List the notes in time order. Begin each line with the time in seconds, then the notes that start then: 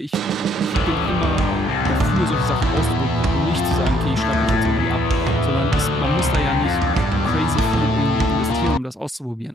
0.13 snare
0.29 snare
0.45 snare
0.61 snare
0.74 A1 A2 E3 A3 E4 A4 C5 E5, kick, floor tom
1.06 G1 G2 D3 G3 D4 G4 D5 G5
1.23 floor tom
1.38 kick
1.67 C2 C3 G3 C4 A4 E5 A5 C6
1.85 floor tom
1.99 D2 D3 A3 D4, kick, mid tom
2.16 floor tom
2.31 B1 B2 F#3 B3
2.62 E2 E3 B3 E4 B4 B5, kick
2.77 floor tom, mid tom
3.24 kick, floor tom
3.54 F2 F3 C4 F4 A4 C5 A5
3.71 floor tom
3.86 A1 A2 E3, kick
4.16 A2 A3 E4 A4
4.33 floor tom
4.49 kick, mid tom
4.65 floor tom
4.78 E2 E3 B3 E4 B4 B5
5.11 kick
5.27 floor tom, mid tom
5.71 D2 D3 A3 D4 A4 D5 A5, kick, floor tom
6.02 C2 C3 G3 C4 G4 C5 G5 C6
6.19 floor tom
6.35 kick
6.63 F2 F3 C4 D4 F4 A4 D5 A5
6.82 floor tom
6.95 G2 G3 D4 G4, kick, mid tom
7.12 floor tom
7.25 E2 E3 B3 E4
7.56 A2 A3 E4 A4 E5, kick
7.73 floor tom, mid tom
8.20 kick, floor tom
8.50 A#2 A#3 D4 F4 A#4 D5 A5
8.66 floor tom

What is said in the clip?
Ich, ich bin immer dafür, solche Sachen auszuprobieren und nicht zu sagen, okay, ich schreibe das jetzt irgendwie ab, sondern ist, man muss da ja nicht crazy viel irgendwie investieren, um das auszuprobieren.